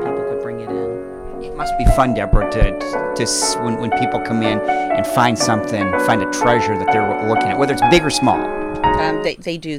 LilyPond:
<<
  \new Staff \with { instrumentName = "Grand piano" } { \time 3/4 \key fis \major \tempo 4 = 120 <cis' gis'>4 <cis' fis'>4. eis''8 | \key d \major e''4 d''8. cis''16 b'4 | a'4 fis''4 d''8 fis''8 | e''4 d''8. cis''16 b'4 |
a'4 fis''4 fis''4 | \key gis \dorian gis''2 ais''4 | }
  \new Staff \with { instrumentName = "Grand piano" } { \clef bass \time 3/4 \key fis \major fis,4 <cis fis ais>4 <cis fis ais>4 | \key d \major d,4 <fis a d'>4 <fis a d'>4 | fis,4 <fis a d'>4 <fis a d'>4 | b,,4 <fis b d'>4 <fis b d'>4 |
d,4 <fis b d'>4 <fis b d'>4 | \key gis \dorian b,,4 <fis gis dis'>4 <fis gis dis'>4 | }
>>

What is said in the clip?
people could bring it in. It must be fun, Debra, to, to, to when, when people come in and find something, find a treasure that they're looking at, whether it's big or small. Um, they, they do.